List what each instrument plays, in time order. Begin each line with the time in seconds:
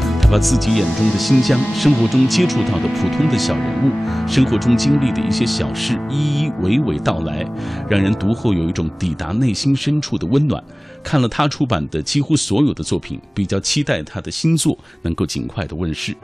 Already playing: fingered electric bass E2, steel-string acoustic guitar E2 B3 E4, ambient pad D3 G#4 B4 E5, grand piano E3 B3, cello B3
0.02 grand piano E3, floor tom, shaker
0.23 fingered electric bass G#1, grand piano E3, steel-string acoustic guitar D4, kick, shaker
0.44 grand piano E3, shaker
0.65 grand piano A2, cello E3, downlifter
0.86 grand piano E3
1.08 grand piano A2, cello G#3
1.29 grand piano E3
1.51 grand piano A2
1.71 grand piano E3
1.92 grand piano A2
2.13 grand piano E3, cello A3
2.33 grand piano A2
2.38 cello B3
2.56 grand piano E3
2.77 grand piano A2, cello B3
2.99 grand piano E3
3.20 grand piano A2
3.42 grand piano E3
3.64 grand piano A2
3.86 grand piano E3, cello A3
4.07 grand piano E2
4.30 grand piano E3
4.51 grand piano A2
4.74 grand piano E3
4.96 grand piano A2
5.19 grand piano E3
5.42 grand piano A2
5.65 grand piano E3
5.89 grand piano A2
6.12 grand piano E3
6.35 grand piano A2
6.58 grand piano E3
6.82 grand piano A2
7.07 grand piano E3
7.31 grand piano A2
7.55 grand piano A1 E3
7.67 grand piano E2
7.75 grand piano C#3
7.84 grand piano B3
7.93 grand piano E4
8.03 grand piano A4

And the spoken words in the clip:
她把自己眼中的新疆，生活中接触到的普通的小人物，生活中经历的一些小事，一一娓娓道来，让人读后有一种抵达内心深处的温暖。看了她出版的几乎所有的作品，比较期待她的新作能够尽快的问世。